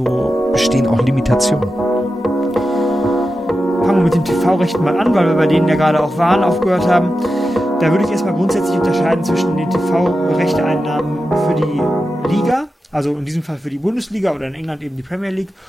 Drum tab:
SD |r-----r---r---r-|r-----r---r---r-|r-----r---r---r-|r--r--r---r---r-|

SD |r-----r---r---r-|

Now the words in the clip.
Wo bestehen auch Limitationen? Fangen wir mit den TV-Rechten mal an, weil wir bei denen ja gerade auch waren, aufgehört haben. Da würde ich erstmal grundsätzlich unterscheiden zwischen den TV-Rechteeinnahmen für die Liga, also in diesem Fall für die Bundesliga oder in England eben die Premier League